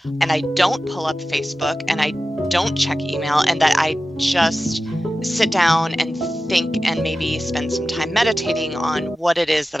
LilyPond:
\new Staff \with { instrumentName = "Felt piano" } { \time 3/4 \key cis \minor \tempo 4 = 79 << { r8 b'4. e''4 | dis''4 cis''2 | r8 a'4. e''4 | cis''4 b'4 dis''4 | } \\ { \tuplet 3/2 { cis8 cis'8 e'8 gis'8 e'8 gis'8 e'8 gis8 cis'8 } | \tuplet 3/2 { fis,8 cis8 cis'8 a'8 fis'8 a'8 fis'8 cis'8 a8 } | \tuplet 3/2 { a,8 e8 b8 a8 e8 b8 e'8 b8 a8 } | \tuplet 3/2 { e,8 b,8 b8 g'8 e'8 g'8 e'8 b8 g8 } | } >> }